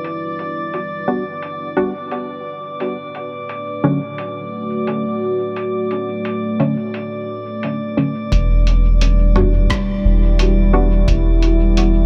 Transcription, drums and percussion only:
0.04 closed hi-hat soft
0.39 closed hi-hat soft
0.74 closed hi-hat soft
1.43 closed hi-hat soft
2.11 closed hi-hat soft
2.80 closed hi-hat soft
3.15 closed hi-hat soft
3.49 closed hi-hat soft
4.18 closed hi-hat soft
4.87 closed hi-hat soft
5.56 closed hi-hat soft
5.91 closed hi-hat soft
6.25 closed hi-hat soft
6.60 closed hi-hat soft
6.94 closed hi-hat soft
7.63 closed hi-hat soft
7.98 closed hi-hat soft
8.32 kick loud
8.32 closed hi-hat medium
8.67 closed hi-hat soft
9.01 closed hi-hat medium
9.36 mid tom medium
9.70 kick loud
9.70 cross-stick medium
9.70 closed hi-hat medium
10.39 closed hi-hat medium
11.08 kick loud
11.08 closed hi-hat medium
11.43 closed hi-hat soft
11.77 closed hi-hat medium

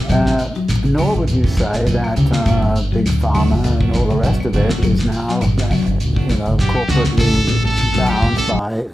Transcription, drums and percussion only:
0.09 kick medium
0.09 snare soft
0.09 closed hi-hat medium
0.09 claves medium
0.09 shekere medium
0.25 snare soft
0.25 high conga medium
0.25 shekere soft
0.39 closed hi-hat soft
0.39 shekere medium
0.55 closed hi-hat soft
0.55 shekere soft
0.68 snare soft
0.68 closed hi-hat medium
0.68 high conga medium
0.68 claves medium
0.68 shekere medium
0.85 closed hi-hat soft
0.85 shekere soft
0.98 open hi-hat medium
0.98 high conga medium
0.98 low conga medium
0.98 claves medium
0.98 shekere medium
1.14 closed hi-hat soft
1.14 shekere soft
1.28 closed hi-hat medium
1.28 shekere medium
1.44 kick medium
1.44 shekere soft
1.57 kick medium
1.57 snare soft
1.57 closed hi-hat soft
1.57 high conga medium
1.57 claves medium
1.57 shekere medium
1.73 snare soft
1.73 closed hi-hat soft
1.73 shekere soft
1.87 kick medium
1.87 closed hi-hat medium
1.87 high conga medium
1.87 shekere medium
2.04 claves medium
2.04 shekere soft
2.16 closed hi-hat medium
2.16 low conga medium
2.16 shekere medium
2.33 snare medium
2.33 shekere soft
2.46 kick medium
2.46 closed hi-hat medium
2.46 claves medium
2.46 shekere medium
2.62 high conga medium
2.62 shekere soft
2.76 closed hi-hat soft
2.76 shekere medium
2.93 shekere soft
3.06 snare soft
3.06 closed hi-hat medium
3.06 claves medium
3.06 shekere medium
3.22 closed hi-hat soft
3.22 shekere soft
3.34 open hi-hat medium
3.34 high conga medium
3.34 low conga medium
3.34 claves medium
3.34 shekere medium
3.52 shekere soft
3.64 closed hi-hat medium
3.64 shekere medium
3.81 kick medium
3.81 high conga medium
3.81 shekere soft
3.94 kick medium
3.94 snare soft
3.94 closed hi-hat soft
3.94 high conga medium
3.94 claves medium
3.94 shekere medium
4.10 closed hi-hat soft
4.10 low conga medium
4.10 shekere soft
4.23 kick medium
4.23 closed hi-hat medium
4.23 high conga medium
4.23 shekere medium
4.40 claves medium
4.40 shekere soft
4.53 closed hi-hat soft
4.53 high conga medium
4.53 low conga medium
4.53 shekere medium
4.69 snare medium
4.69 shekere soft
4.83 kick medium
4.83 closed hi-hat medium
4.83 claves medium
4.83 shekere medium
4.99 snare soft
4.99 high conga medium
4.99 shekere soft
5.12 closed hi-hat soft
5.12 shekere medium
5.29 snare soft
5.29 closed hi-hat soft
5.29 shekere soft
5.41 closed hi-hat medium
5.41 high conga medium
5.41 claves medium
5.41 shekere medium
5.58 snare medium
5.58 closed hi-hat soft
5.58 shekere soft
5.71 kick medium
5.71 open hi-hat medium
5.71 high conga medium
5.71 low conga medium
5.71 claves medium
5.71 shekere medium
5.87 closed hi-hat soft
5.87 shekere soft
6.00 closed hi-hat medium
6.00 shekere medium
6.16 kick medium
6.16 shekere soft
6.29 kick medium
6.29 snare soft
6.29 closed hi-hat medium
6.29 high conga medium
6.29 claves medium
6.29 shekere medium
6.46 closed hi-hat soft
6.46 low conga medium
6.46 shekere soft
6.59 kick medium
6.59 snare soft
6.59 high conga medium
6.59 shekere medium
6.75 claves medium
6.75 shekere soft
6.88 snare medium
6.88 low conga medium
6.88 shekere medium
7.04 snare medium
7.04 shekere soft
7.17 kick medium
7.17 closed hi-hat medium
7.17 high conga soft
7.17 low conga medium
7.17 claves medium
7.17 shekere medium
7.34 kick medium
7.47 snare medium
7.47 closed hi-hat soft
7.47 shekere medium
7.64 shekere soft
7.77 snare soft
7.77 closed hi-hat medium
7.77 high conga soft
7.77 claves medium
7.77 shekere loud
7.93 snare soft
7.93 high conga medium
8.06 closed hi-hat medium
8.06 high conga medium
8.06 claves medium
8.06 shekere soft
8.22 kick medium
8.22 closed hi-hat soft
8.36 closed hi-hat medium
8.36 high conga soft
8.36 shekere medium

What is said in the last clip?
Nor would you say that uh, big pharma and all the rest of it is now, uh, you know, corporately bound by